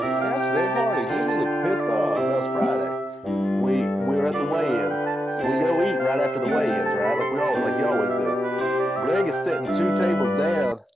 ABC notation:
X:1
M:6/8
L:1/16
Q:3/8=56
K:Cmix
V:1 name="Oboe"
e f g a b a g a g f d2 | e6 z6 | [K:C] d e f g a g a2 g f e2 | ^f g a b c' a g2 =f e d B |
c d e f g f e3 d B2 |]
V:2 name="Flute"
G6 F6 | G6 E F G A B A | [K:C] B6 c6 | A6 G6- |
G6 B6 |]
V:3 name="Harpsichord"
[EB]6 [FA]6 | [Ec]12 | [K:C] [FB]6 [Ec]6 | [A,DA]6 [DF]6 |
[CE]6 [DF]6 |]
V:4 name="Harpsichord" clef=bass
C,6 D,6 | C,4 z2 G,,6 | [K:C] D,6 C,6 | C,6 B,,6 |
C,6 G,,6 |]
V:5 name="Bassoon" clef=bass
C,6 D,6 | C,4 z2 G,,6 | [K:C] D,6 C,6 | C,6 B,,6 |
C,6 G,,6 |]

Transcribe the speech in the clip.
"That's Greg Hardy." Didn't he look pissed off? That was Friday. we we were at the weigh-ins. We go eat right after the weigh-ins, right? Like we all like you always do. Greg is sitting two tables down,